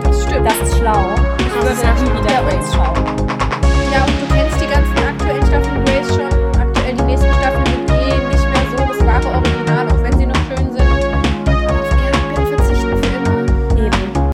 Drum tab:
CC |----------------|----------------|x---------------|----------------|
HH |x-x-x-x-x-x-x-x-|x-x-x-x-x-x-x-x-|x-x-x-x-x-x-x-x-|x-x-x-x-x-x-x-x-|
CP |----------------|--------xxxx-xxx|------------x---|------------x---|
SD |----o-------o---|----o-----------|----o-------o---|----o-------o---|
BD |o-----o---o-----|o-------o-------|o-----o---o-----|o-------o-o-----|

CC |----------------|----------------|----------------|----------------|
HH |x-x-x-x-x-x-x-x-|x-x-x-x-x-x-x-x-|x-x-x-x-x-x-x-x-|x-x-x-x-x-x-x-x-|
CP |------------x---|------------x---|------------x---|------------x---|
SD |----o-------o---|----o-------o---|----o-------o---|----o-------o---|
BD |o-----o---o-----|o-------o-o-----|o-----o---o-----|o-------o-o-----|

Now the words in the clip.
das stimmt. Das ist schlau. Ich das würde nie schlau. wieder ja, Grace schauen. Ja, und du kennst die ganzen aktuellen Staffeln Grace schon. Aktuell die nächsten Staffeln sind eh nicht mehr so das wahre Original, auch wenn sie noch schön sind. Aber auf Erdbeeren verzichten für immer? Eben.